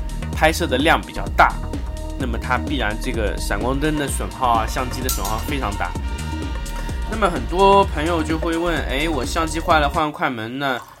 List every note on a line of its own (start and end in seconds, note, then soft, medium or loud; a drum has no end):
0.00 0.20 D#1 loud
0.00 9.99 A#3 medium
0.00 4.98 D#4 medium
0.00 5.00 D#5 medium
0.00 9.99 A#5 medium
0.00 downlifter medium
0.09 open hi-hat loud
0.09 ride medium
0.22 0.67 D#2 loud
0.22 cross-stick medium
0.22 closed hi-hat medium
0.33 kick loud
0.33 closed hi-hat medium
0.33 ride medium
0.46 closed hi-hat soft
0.56 open hi-hat loud
0.56 ride medium
0.69 0.91 D#2 medium
0.69 closed hi-hat soft
0.80 kick loud
0.80 snare loud
0.80 closed hi-hat medium
0.80 ride medium
0.93 cross-stick medium
0.93 closed hi-hat soft
1.03 open hi-hat loud
1.03 ride medium
1.16 1.25 D#1 loud
1.16 cross-stick medium
1.16 closed hi-hat soft
1.26 1.61 D#1 medium
1.26 kick loud
1.26 closed hi-hat medium
1.26 ride medium
1.40 closed hi-hat medium
1.50 open hi-hat loud
1.50 ride medium
1.63 1.84 D#1 loud
1.73 kick loud
1.73 snare loud
1.73 closed hi-hat medium
1.73 ride medium
1.86 2.19 D#1 loud
1.86 closed hi-hat soft
1.97 open hi-hat loud
1.97 ride medium
2.10 closed hi-hat medium
2.20 2.42 C#2 medium
2.20 kick loud
2.20 closed hi-hat medium
2.20 ride medium
2.33 closed hi-hat soft
2.44 2.55 D#2 loud
2.44 open hi-hat loud
2.44 ride medium
2.57 2.78 D#2 loud
2.57 closed hi-hat soft
2.67 kick loud
2.67 snare loud
2.67 closed hi-hat medium
2.67 ride medium
2.80 3.25 D#1 loud
2.80 cross-stick medium
2.80 closed hi-hat soft
2.91 open hi-hat loud
2.91 ride medium
3.04 cross-stick medium
3.04 closed hi-hat soft
3.14 kick loud
3.14 closed hi-hat medium
3.14 ride medium
3.27 3.59 D#1 loud
3.27 closed hi-hat medium
3.37 kick medium
3.37 open hi-hat loud
3.37 ride medium
3.61 3.95 D#1 loud
3.61 kick loud
3.61 snare loud
3.61 closed hi-hat medium
3.61 ride medium
3.74 closed hi-hat soft
3.84 open hi-hat loud
3.84 ride medium
3.97 cross-stick medium
3.97 closed hi-hat soft
4.08 kick loud
4.08 closed hi-hat medium
4.08 ride medium
4.21 closed hi-hat soft
4.31 open hi-hat loud
4.31 ride medium
4.44 4.76 D#1 loud
4.44 closed hi-hat soft
4.55 kick loud
4.55 snare loud
4.55 closed hi-hat medium
4.55 ride medium
4.68 cross-stick medium
4.68 closed hi-hat soft
4.78 4.89 D#1 medium
4.78 open hi-hat loud
4.78 ride medium
4.91 5.00 F#1 loud
4.91 cross-stick medium
4.91 closed hi-hat soft
5.01 5.36 D#1 loud
5.01 9.99 F4 medium
5.01 9.99 C#5 medium
5.01 kick loud
5.01 closed hi-hat medium
5.01 ride medium
5.01 maracas soft
5.15 closed hi-hat medium
5.25 open hi-hat loud
5.25 ride medium
5.25 maracas loud
5.38 5.59 D#1 loud
5.38 maracas soft
5.48 kick loud
5.48 snare loud
5.48 closed hi-hat medium
5.48 ride medium
5.48 maracas soft
5.61 5.94 D#1 loud
5.61 closed hi-hat soft
5.61 maracas soft
5.72 open hi-hat medium
5.72 ride medium
5.72 maracas medium
5.85 closed hi-hat medium
5.85 maracas soft
5.95 6.17 C#2 medium
5.95 kick loud
5.95 closed hi-hat medium
5.95 ride medium
5.95 maracas medium
6.08 closed hi-hat soft
6.08 maracas soft
6.18 6.30 D#2 loud
6.18 open hi-hat loud
6.18 ride medium
6.18 maracas medium
6.31 6.53 D#2 loud
6.31 closed hi-hat soft
6.31 maracas soft
6.42 kick loud
6.42 snare loud
6.42 closed hi-hat medium
6.42 ride medium
6.42 maracas medium
6.55 7.00 D#1 loud
6.55 cross-stick medium
6.55 closed hi-hat soft
6.66 open hi-hat loud
6.66 ride medium
6.66 maracas loud
6.79 cross-stick medium
6.79 closed hi-hat soft
6.79 maracas soft
6.89 kick loud
6.89 closed hi-hat medium
6.89 ride medium
6.89 maracas medium
7.02 7.34 D#1 medium
7.02 closed hi-hat medium
7.12 kick medium
7.12 open hi-hat loud
7.12 ride medium
7.12 maracas medium
7.25 maracas soft
7.36 7.70 D#1 loud
7.36 kick loud
7.36 snare loud
7.36 closed hi-hat medium
7.36 ride medium
7.36 maracas medium
7.49 closed hi-hat soft
7.49 maracas soft
7.59 open hi-hat medium
7.59 ride medium
7.59 maracas medium
7.72 8.17 D#2 loud
7.72 cross-stick medium
7.72 closed hi-hat medium
7.72 maracas soft
7.83 kick loud
7.83 closed hi-hat medium
7.83 ride medium
7.83 maracas medium
7.96 closed hi-hat soft
7.96 maracas soft
8.06 open hi-hat loud
8.06 ride medium
8.06 maracas medium
8.19 8.41 D#2 loud
8.19 closed hi-hat soft
8.19 maracas soft
8.30 kick loud
8.30 snare loud
8.30 closed hi-hat medium
8.30 ride medium
8.30 maracas medium
8.43 cross-stick medium
8.43 closed hi-hat soft
8.52 open hi-hat medium
8.52 ride medium
8.52 maracas loud
8.66 8.75 D#1 loud
8.66 cross-stick medium
8.66 closed hi-hat soft
8.66 maracas soft
8.77 9.11 D#1 loud
8.77 kick loud
8.77 closed hi-hat medium
8.77 ride medium
8.77 maracas medium
8.90 closed hi-hat medium
9.00 open hi-hat loud
9.00 ride medium
9.00 maracas medium
9.12 9.34 D#1 loud
9.12 maracas soft
9.23 kick loud
9.23 snare loud
9.23 closed hi-hat medium
9.23 ride medium
9.23 maracas medium
9.36 9.69 D#1 loud
9.36 closed hi-hat soft
9.36 maracas soft
9.47 open hi-hat medium
9.47 ride medium
9.47 maracas medium
9.60 closed hi-hat medium
9.60 maracas soft
9.70 9.92 C#2 medium
9.70 kick loud
9.70 closed hi-hat medium
9.70 ride medium
9.70 maracas medium
9.83 closed hi-hat soft
9.83 maracas soft
9.94 9.99 D#2 loud
9.94 open hi-hat loud
9.94 ride medium
9.94 maracas medium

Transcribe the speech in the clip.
拍摄的量比较大，那么它必然这个闪光灯的损耗啊，相机的损耗非常大。那么很多朋友就会问：哎，我相机坏了，换快门呢？